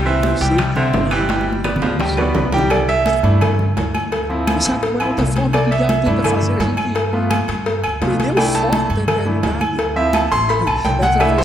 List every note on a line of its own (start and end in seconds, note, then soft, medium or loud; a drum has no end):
0.00 0.35 C2 medium
0.05 0.47 E3 medium
0.05 0.34 C4 medium
0.05 0.35 C5 medium
0.05 0.35 E5 medium
0.05 high bongo soft
0.05 high conga soft
0.23 high bongo medium
0.23 high conga loud
0.23 high timbale medium
0.23 low timbale medium
0.40 0.90 C2 loud
0.40 0.70 G3 medium
0.40 0.70 G4 medium
0.40 0.70 G5 medium
0.40 high bongo soft
0.40 high conga soft
0.40 high timbale medium
0.58 high bongo medium
0.58 high conga soft
0.58 low conga medium
0.58 high timbale medium
0.58 claves medium
0.76 0.94 D3 medium
0.76 1.05 C4 medium
0.76 1.05 C5 medium
0.76 1.06 E5 medium
0.76 high bongo soft
0.76 high conga soft
0.76 low conga medium
0.93 1.76 G1 medium
0.93 high bongo soft
0.93 low bongo medium
0.93 high conga medium
0.93 high timbale medium
0.93 low timbale medium
1.11 1.53 E3 medium
1.11 1.26 G3 medium
1.11 1.26 G4 medium
1.11 1.26 G5 medium
1.11 high timbale medium
1.11 claves medium
1.29 1.58 G3 medium
1.29 1.58 G4 medium
1.29 1.58 G5 medium
1.29 high bongo medium
1.29 high conga medium
1.29 high timbale medium
1.41 high conga medium
1.48 high bongo soft
1.52 high conga medium
1.64 1.94 B3 medium
1.64 1.94 B4 medium
1.64 1.94 D5 medium
1.64 high bongo medium
1.64 low conga medium
1.64 high timbale loud
1.64 low timbale medium
1.64 claves medium
1.76 low conga loud
1.82 2.31 D2 loud
1.82 2.01 F3 medium
1.82 high bongo soft
1.82 high timbale medium
1.99 2.15 G3 medium
1.99 2.15 G4 medium
1.99 2.15 G5 medium
1.99 high bongo medium
1.99 low conga medium
1.99 high timbale medium
2.12 low conga medium
2.17 2.47 B2 medium
2.17 2.47 B3 medium
2.17 2.47 B4 medium
2.17 2.47 D5 medium
2.17 high bongo soft
2.17 low timbale medium
2.17 claves medium
2.35 3.18 C2 medium
2.35 high bongo soft
2.35 low bongo medium
2.35 low conga medium
2.35 low timbale medium
2.52 2.68 G3 medium
2.52 2.68 G4 medium
2.52 2.68 G5 medium
2.52 low timbale medium
2.58 low conga medium
2.70 2.88 D5 medium
2.70 cowbell loud
2.70 high conga soft
2.70 low agogo loud
2.70 claves medium
2.88 3.21 E5 medium
2.88 cowbell medium
2.88 high conga soft
3.06 cowbell medium
3.06 high conga medium
3.06 low timbale medium
3.06 low agogo medium
3.23 3.73 G2 loud
3.23 3.47 A3 medium
3.23 3.47 D4 medium
3.23 3.48 E4 medium
3.23 high conga soft
3.23 low agogo medium
3.41 cowbell loud
3.41 high conga soft
3.41 low conga medium
3.41 low agogo loud
3.41 claves medium
3.59 high conga soft
3.59 low conga medium
3.76 4.59 D2 medium
3.76 cowbell medium
3.76 high conga medium
3.76 low timbale medium
3.76 low agogo medium
3.95 high conga medium
3.95 low agogo loud
3.95 claves medium
4.12 cowbell medium
4.12 high conga soft
4.12 low agogo medium
4.29 4.80 F3 medium
4.29 4.80 C4 soft
4.29 4.81 E4 medium
4.29 high conga soft
4.47 cowbell medium
4.47 high conga loud
4.47 low timbale medium
4.47 low agogo loud
4.47 claves medium
4.65 5.14 A1 loud
4.65 cowbell medium
4.65 high conga soft
4.65 low agogo medium
4.83 cowbell loud
4.83 high conga soft
5.00 5.17 F3 soft
5.00 5.17 C4 soft
5.00 5.17 E4 medium
5.00 high conga soft
5.00 low agogo loud
5.00 claves medium
5.18 6.01 C2 medium
5.18 cowbell medium
5.18 high conga medium
5.18 low timbale medium
5.36 cowbell medium
5.36 high conga medium
5.36 low agogo medium
5.53 5.71 D5 medium
5.53 cowbell loud
5.53 high conga soft
5.53 low agogo loud
5.53 claves medium
5.71 6.04 E5 medium
5.71 cowbell medium
5.71 high conga soft
5.89 cowbell medium
5.89 high conga medium
5.89 low timbale medium
5.89 low agogo medium
6.06 6.56 G2 loud
6.06 6.57 A3 medium
6.06 6.57 D4 medium
6.06 6.57 E4 medium
6.06 high conga soft
6.06 low agogo medium
6.24 cowbell loud
6.24 high conga soft
6.24 low conga medium
6.24 low agogo loud
6.24 claves medium
6.43 high conga soft
6.43 low conga medium
6.60 7.43 G2 medium
6.60 cowbell medium
6.60 high conga medium
6.60 low timbale medium
6.60 low agogo medium
6.77 high conga medium
6.77 low agogo loud
6.77 claves medium
6.95 cowbell loud
6.95 high conga soft
6.95 low agogo medium
7.13 7.36 A3 medium
7.13 7.37 B3 medium
7.13 7.37 F4 medium
7.13 high conga soft
7.30 cowbell medium
7.30 high conga loud
7.30 low timbale medium
7.30 low agogo loud
7.30 claves medium
7.48 7.81 G2 medium
7.48 cowbell medium
7.48 high conga soft
7.48 low agogo medium
7.66 cowbell loud
7.66 high conga soft
7.84 8.00 D2 medium
7.84 high conga soft
7.84 low agogo loud
7.84 claves medium
8.01 8.84 C2 medium
8.01 8.18 A3 soft
8.01 8.18 B3 soft
8.01 8.18 F4 medium
8.01 cowbell medium
8.01 high conga medium
8.01 low timbale medium
8.20 cowbell medium
8.20 high conga medium
8.20 low agogo medium
8.37 8.87 A3 medium
8.37 8.88 D4 soft
8.37 8.88 E4 medium
8.37 8.54 G5 medium
8.37 cowbell loud
8.37 high conga soft
8.37 low agogo loud
8.37 claves medium
8.55 8.88 A5 medium
8.55 cowbell medium
8.55 high conga soft
8.73 cowbell medium
8.73 high conga loud
8.73 low timbale medium
8.73 low agogo medium
8.90 9.40 G2 loud
8.90 high conga soft
8.90 low agogo medium
9.08 cowbell loud
9.08 high conga soft
9.08 low conga medium
9.08 low agogo loud
9.08 claves medium
9.25 9.41 A3 soft
9.25 9.42 D4 soft
9.25 9.42 E4 medium
9.25 high conga soft
9.43 10.26 D2 medium
9.43 cowbell medium
9.43 high conga medium
9.43 low timbale medium
9.43 low agogo medium
9.61 high conga medium
9.61 low agogo loud
9.61 claves medium
9.78 cowbell loud
9.78 high conga soft
9.78 low agogo medium
9.96 10.20 F3 medium
9.96 10.20 C4 medium
9.96 10.20 E4 medium
9.96 10.14 E5 medium
9.96 high conga soft
10.13 10.31 A5 medium
10.13 cowbell medium
10.13 high conga loud
10.13 low timbale medium
10.13 low agogo loud
10.13 claves medium
10.31 10.65 A1 loud
10.31 10.49 C6 loud
10.31 cowbell medium
10.31 high conga soft
10.31 low agogo medium
10.49 10.67 B5 medium
10.49 cowbell loud
10.49 high conga soft
10.67 10.84 B1 medium
10.67 10.84 A5 medium
10.67 high conga soft
10.67 low agogo loud
10.67 claves medium
10.84 11.43 C2 medium
10.84 11.02 G5 medium
10.84 cowbell medium
10.84 high conga medium
10.84 low timbale medium
11.02 11.20 F#5 loud
11.02 cowbell medium
11.02 high conga medium
11.02 low agogo medium
11.20 11.43 A3 medium
11.20 11.43 D4 medium
11.20 11.43 E4 medium
11.20 11.38 E5 medium
11.20 cowbell loud
11.20 high conga soft
11.20 low agogo loud
11.20 claves medium
11.38 11.43 C5 medium
11.38 cowbell medium
11.38 high conga soft